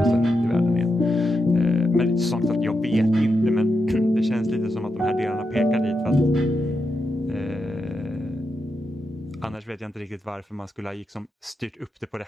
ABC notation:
X:1
M:6/8
L:1/8
Q:3/8=38
K:Bb
V:1 name="Upright piano"
B,, F, D F, F D | A,, ^F, A, F, [^F^f] [A,d] | [B,,,F,,D,CFB]6 |]